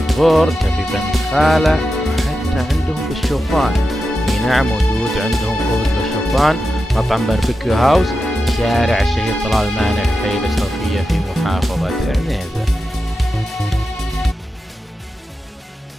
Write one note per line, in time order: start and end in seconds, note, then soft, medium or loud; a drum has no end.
0.00 0.17 D2 medium
0.00 1.39 A3 medium
0.00 1.40 B3 medium
0.00 1.40 D4 medium
0.00 1.41 F#4 medium
0.00 3.06 F#4 medium
0.00 0.60 A4 medium
0.00 3.05 F#5 loud
0.09 muted clean electric guitar stroke soft
0.09 kick loud
0.09 snare loud
0.09 tambourine loud
0.23 0.34 A3 medium
0.23 0.34 D4 medium
0.23 0.35 F#4 medium
0.23 0.36 B4 medium
0.35 0.55 E2 medium
0.35 0.51 A3 medium
0.35 0.49 D4 medium
0.35 0.49 F#4 medium
0.35 0.49 C#5 medium
0.35 closed hi-hat medium
0.49 muted clean electric guitar stroke soft
0.49 snare soft
0.49 closed hi-hat soft
0.61 0.81 E2 medium
0.61 kick loud
0.61 closed hi-hat medium
0.76 muted clean electric guitar stroke soft
0.88 1.07 A3 medium
0.88 1.01 D4 medium
0.88 1.01 F#4 medium
0.88 1.00 B4 medium
0.88 closed hi-hat medium
1.01 muted clean electric guitar stroke soft
1.01 closed hi-hat soft
1.14 kick loud
1.14 snare medium
1.14 tambourine loud
1.27 muted clean electric guitar stroke soft
1.27 closed hi-hat soft
1.39 1.59 D#2 medium
1.39 1.59 A3 medium
1.39 1.59 B3 medium
1.39 1.53 D4 loud
1.39 1.60 D4 medium
1.39 1.53 F#4 medium
1.39 1.60 F#4 medium
1.39 1.52 B4 medium
1.39 open hi-hat medium
1.53 muted clean electric guitar stroke soft
1.53 closed hi-hat soft
1.65 1.76 E2 loud
1.65 1.85 A3 medium
1.65 1.85 B3 medium
1.65 1.86 D4 medium
1.65 1.86 F#4 medium
1.65 muted clean electric guitar stroke soft
1.65 kick loud
1.65 closed hi-hat medium
1.79 1.90 A3 medium
1.79 1.91 D4 medium
1.79 1.91 F#4 medium
1.79 1.92 B4 medium
1.91 2.07 A3 medium
1.91 2.68 A3 medium
1.91 2.68 B3 medium
1.91 2.05 D4 medium
1.91 2.69 D4 medium
1.91 2.05 F#4 medium
1.91 2.69 A4 medium
1.91 2.04 B4 medium
1.91 closed hi-hat medium
2.05 2.26 D2 medium
2.05 muted clean electric guitar stroke medium
2.05 closed hi-hat soft
2.18 muted clean electric guitar stroke soft
2.18 kick loud
2.18 snare loud
2.18 tambourine loud
2.31 2.43 A3 medium
2.31 2.43 D4 medium
2.31 2.44 F#4 medium
2.31 2.45 B4 medium
2.31 closed hi-hat soft
2.44 2.64 E2 medium
2.44 2.60 A3 medium
2.44 2.58 D4 medium
2.44 2.57 F#4 medium
2.44 2.57 C#5 medium
2.44 closed hi-hat medium
2.57 muted clean electric guitar stroke soft
2.57 snare soft
2.57 closed hi-hat soft
2.70 2.90 E2 medium
2.70 kick medium
2.70 closed hi-hat medium
2.85 muted clean electric guitar stroke soft
2.96 3.16 A3 medium
2.96 3.11 D4 medium
2.96 3.10 F#4 medium
2.96 3.10 B4 medium
2.96 closed hi-hat medium
3.11 3.23 A3 medium
3.11 3.23 A4 medium
3.11 muted clean electric guitar stroke soft
3.11 closed hi-hat soft
3.23 3.32 B3 medium
3.23 3.32 B4 medium
3.23 muted clean electric guitar stroke soft
3.23 kick loud
3.23 snare loud
3.23 tambourine loud
3.32 3.41 C#4 medium
3.32 3.40 C#5 medium
3.37 3.46 D2 medium
3.37 3.49 D4 medium
3.37 3.49 D5 medium
3.37 muted clean electric guitar stroke soft
3.49 3.60 B1 medium
3.49 3.68 A3 medium
3.49 3.69 B3 medium
3.49 3.62 D4 medium
3.49 3.69 D4 medium
3.49 3.58 E4 medium
3.49 3.62 F#4 medium
3.49 3.69 F#4 medium
3.49 3.62 B4 medium
3.49 3.58 E5 medium
3.49 open hi-hat medium
3.56 3.66 F#4 medium
3.56 3.66 F#5 medium
3.63 3.73 A#1 medium
3.63 3.75 G#4 medium
3.63 3.75 G#5 loud
3.63 muted clean electric guitar stroke soft
3.63 closed hi-hat soft
3.74 3.86 B1 loud
3.74 3.95 A3 medium
3.74 3.95 C#4 medium
3.74 3.95 D4 medium
3.74 3.96 F#4 medium
3.74 7.51 A4 medium
3.74 7.51 A5 loud
3.74 muted clean electric guitar stroke soft
3.74 kick loud
3.74 closed hi-hat medium
3.89 3.99 A3 medium
3.89 4.00 D4 medium
3.89 4.00 F#4 medium
3.89 4.01 B4 medium
3.89 closed hi-hat soft
4.01 4.17 A3 medium
4.01 4.78 A3 medium
4.01 4.78 C#4 medium
4.01 4.15 D4 medium
4.01 4.78 D4 medium
4.01 4.14 F#4 medium
4.01 4.79 F#4 medium
4.01 4.13 B4 medium
4.01 closed hi-hat medium
4.15 4.35 A1 medium
4.15 muted clean electric guitar stroke soft
4.15 closed hi-hat soft
4.27 muted clean electric guitar stroke soft
4.27 kick medium
4.27 snare loud
4.27 tambourine medium
4.41 4.52 A3 medium
4.41 4.52 D4 medium
4.41 4.53 F#4 medium
4.41 4.54 B4 medium
4.41 closed hi-hat soft
4.53 4.74 B1 medium
4.53 4.69 A3 medium
4.53 4.67 D4 medium
4.53 4.67 F#4 medium
4.53 4.67 C#5 medium
4.53 closed hi-hat medium
4.67 muted clean electric guitar stroke soft
4.67 closed hi-hat soft
4.80 5.00 B1 medium
4.80 kick medium
4.80 closed hi-hat medium
4.93 muted clean electric guitar stroke soft
4.93 closed hi-hat soft
5.06 5.26 A3 medium
5.06 5.19 D4 medium
5.06 5.19 F#4 medium
5.06 5.19 B4 medium
5.06 closed hi-hat medium
5.20 muted clean electric guitar stroke soft
5.20 closed hi-hat medium
5.31 muted clean electric guitar stroke soft
5.31 kick loud
5.31 snare loud
5.31 tambourine loud
5.46 muted clean electric guitar stroke soft
5.58 5.79 A#1 medium
5.58 5.78 A3 medium
5.58 5.78 C#4 medium
5.58 5.71 D4 medium
5.58 5.78 D4 medium
5.58 5.71 F#4 medium
5.58 5.79 F#4 medium
5.58 5.70 B4 medium
5.58 open hi-hat medium
5.71 muted clean electric guitar stroke soft
5.71 closed hi-hat medium
5.84 5.96 B1 loud
5.84 6.04 A3 medium
5.84 6.04 C#4 medium
5.84 6.05 D4 medium
5.84 6.05 F#4 medium
5.84 muted clean electric guitar stroke soft
5.84 kick medium
5.84 closed hi-hat medium
5.98 6.08 A3 medium
5.98 6.09 D4 medium
5.98 6.10 F#4 medium
5.98 6.10 B4 medium
5.98 closed hi-hat soft
6.10 6.26 A3 medium
6.10 6.87 A3 medium
6.10 6.87 C#4 medium
6.10 6.24 D4 medium
6.10 6.88 D4 medium
6.10 6.23 F#4 medium
6.10 6.88 F#4 medium
6.10 6.23 B4 medium
6.10 closed hi-hat medium
6.24 6.45 A1 medium
6.24 muted clean electric guitar stroke soft
6.24 closed hi-hat soft
6.37 muted clean electric guitar stroke soft
6.37 kick loud
6.37 snare loud
6.37 tambourine medium
6.50 6.62 A3 medium
6.50 6.63 D4 medium
6.50 6.64 F#4 medium
6.50 6.65 B4 medium
6.64 6.84 B1 medium
6.64 6.79 A3 soft
6.64 6.77 D4 medium
6.64 6.77 F#4 medium
6.64 6.77 C#5 medium
6.64 closed hi-hat medium
6.78 muted clean electric guitar stroke soft
6.78 closed hi-hat soft
6.90 7.10 B2 loud
6.90 kick loud
6.90 closed hi-hat medium
7.04 muted clean electric guitar stroke soft
7.04 closed hi-hat soft
7.16 7.36 A3 medium
7.16 7.31 D4 medium
7.16 7.30 F#4 medium
7.16 7.30 B4 medium
7.16 closed hi-hat medium
7.30 7.39 B1 medium
7.30 muted clean electric guitar stroke soft
7.30 closed hi-hat medium
7.43 muted clean electric guitar stroke soft
7.43 kick loud
7.43 snare loud
7.43 tambourine loud
7.57 7.69 C#4 medium
7.57 7.69 C#5 medium
7.57 muted clean electric guitar stroke medium
7.68 7.89 D#2 medium
7.68 7.88 A3 medium
7.68 7.89 A3 medium
7.68 7.88 C#4 medium
7.68 7.77 D4 medium
7.68 7.88 D4 medium
7.68 7.82 D4 medium
7.68 7.82 F#4 medium
7.68 7.89 A4 medium
7.68 7.81 B4 medium
7.68 7.77 D5 medium
7.68 open hi-hat medium
7.77 7.86 E4 medium
7.77 7.86 E5 medium
7.83 7.95 F#4 medium
7.83 7.95 F#5 loud
7.83 muted clean electric guitar stroke soft
7.83 closed hi-hat soft
7.94 8.05 E2 loud
7.94 8.14 A3 medium
7.94 8.14 B3 medium
7.94 8.14 D4 medium
7.94 8.15 F#4 loud
7.94 11.84 G#4 loud
7.94 11.84 G#5 loud
7.94 muted clean electric guitar stroke soft
7.94 kick medium
7.94 closed hi-hat medium
8.08 8.19 A3 medium
8.08 8.20 D4 medium
8.08 8.20 F#4 medium
8.08 8.21 B4 medium
8.20 8.97 A3 medium
8.20 8.36 A3 medium
8.20 8.98 B3 medium
8.20 8.34 D4 medium
8.20 8.98 D4 medium
8.20 8.34 F#4 medium
8.20 8.98 F#4 medium
8.20 8.33 B4 medium
8.20 closed hi-hat medium
8.35 8.55 D2 medium
8.35 muted clean electric guitar stroke soft
8.35 closed hi-hat soft
8.46 muted clean electric guitar stroke soft
8.46 kick loud
8.46 snare loud
8.46 tambourine loud
8.60 8.71 A3 medium
8.60 8.72 D4 medium
8.60 8.72 F#4 medium
8.60 8.74 B4 medium
8.72 8.94 E2 medium
8.72 8.89 A3 medium
8.72 8.86 D4 medium
8.72 8.87 F#4 medium
8.72 8.87 C#5 medium
8.72 closed hi-hat medium
8.87 muted clean electric guitar stroke medium
8.87 closed hi-hat soft
9.00 9.20 E2 medium
9.00 kick loud
9.00 closed hi-hat medium
9.13 muted clean electric guitar stroke soft
9.25 9.45 A3 medium
9.25 9.39 D4 medium
9.25 9.38 F#4 medium
9.25 9.38 B4 medium
9.25 closed hi-hat medium
9.39 muted clean electric guitar stroke soft
9.39 closed hi-hat soft
9.51 muted clean electric guitar stroke soft
9.51 kick loud
9.51 snare loud
9.51 tambourine loud
9.65 muted clean electric guitar stroke soft
9.78 9.99 D#2 medium
9.78 9.98 A3 medium
9.78 9.98 B3 medium
9.78 9.91 D4 medium
9.78 9.99 D4 medium
9.78 9.91 F#4 medium
9.78 9.99 G#4 medium
9.78 9.90 B4 medium
9.78 open hi-hat medium
9.91 muted clean electric guitar stroke soft
9.91 closed hi-hat medium
10.04 10.15 E2 loud
10.04 10.24 A3 medium
10.04 10.24 B3 medium
10.04 10.25 D4 medium
10.04 10.25 F#4 medium
10.04 muted clean electric guitar stroke soft
10.04 kick loud
10.04 closed hi-hat medium
10.18 10.29 A3 medium
10.18 10.29 D4 medium
10.18 10.30 F#4 medium
10.18 10.30 B4 medium
10.18 closed hi-hat soft
10.30 11.07 A3 medium
10.30 10.46 A3 medium
10.30 11.08 B3 medium
10.30 10.44 D4 medium
10.30 11.08 D4 medium
10.30 10.44 F#4 medium
10.30 11.08 F#4 medium
10.30 10.44 B4 medium
10.30 closed hi-hat medium
10.45 10.65 D2 medium
10.45 muted clean electric guitar stroke soft
10.45 closed hi-hat soft
10.57 muted clean electric guitar stroke soft
10.57 kick loud
10.57 snare loud
10.57 tambourine loud
10.71 10.82 A3 medium
10.71 10.83 D4 medium
10.71 10.83 F#4 medium
10.71 10.84 B4 medium
10.71 closed hi-hat soft
10.83 11.03 E2 medium
10.83 10.99 A3 medium
10.83 10.97 D4 medium
10.83 10.97 F#4 medium
10.83 10.97 C#5 medium
10.83 closed hi-hat medium
10.98 muted clean electric guitar stroke medium
10.98 closed hi-hat soft
11.10 11.20 E3 loud
11.10 kick loud
11.10 closed hi-hat medium
11.24 muted clean electric guitar stroke soft
11.36 11.46 E3 loud
11.36 11.55 A3 medium
11.36 11.50 D4 medium
11.36 11.50 F#4 medium
11.36 11.49 B4 medium
11.36 closed hi-hat medium
11.50 11.59 E2 medium
11.50 muted clean electric guitar stroke medium
11.50 closed hi-hat soft
11.62 muted clean electric guitar stroke soft
11.62 kick loud
11.62 snare loud
11.62 tambourine medium
11.76 11.86 E3 medium
11.76 muted clean electric guitar stroke soft
11.88 12.08 A3 medium
11.88 12.08 B3 medium
11.88 12.02 D4 medium
11.88 12.08 D4 medium
11.88 12.02 F#4 medium
11.88 12.09 F#4 medium
11.88 12.01 B4 loud
11.88 open hi-hat medium
12.02 12.12 G#1 medium
12.02 muted clean electric guitar stroke soft
12.02 closed hi-hat medium
12.14 12.35 A1 medium
12.14 14.33 F#4 medium
12.14 14.33 F#5 medium
12.14 kick loud
12.14 closed hi-hat medium
12.41 closed hi-hat medium
12.55 12.65 A2 medium
12.55 closed hi-hat soft
12.67 12.87 A1 medium
12.67 kick medium
12.67 closed hi-hat medium
12.81 closed hi-hat soft
12.94 13.14 A1 medium
12.94 closed hi-hat medium
13.07 closed hi-hat soft
13.20 13.26 A2 soft
13.20 kick medium
13.20 closed hi-hat medium
13.34 13.43 A2 medium
13.46 closed hi-hat medium
13.60 13.69 G#2 medium
13.60 closed hi-hat soft
13.72 13.83 A2 medium
13.72 kick loud
13.72 closed hi-hat medium
13.86 closed hi-hat soft
13.99 14.09 A1 medium
13.99 closed hi-hat medium
14.12 14.22 G#1 medium
14.12 closed hi-hat soft
14.25 14.33 A1 medium
14.25 kick medium
14.25 closed hi-hat medium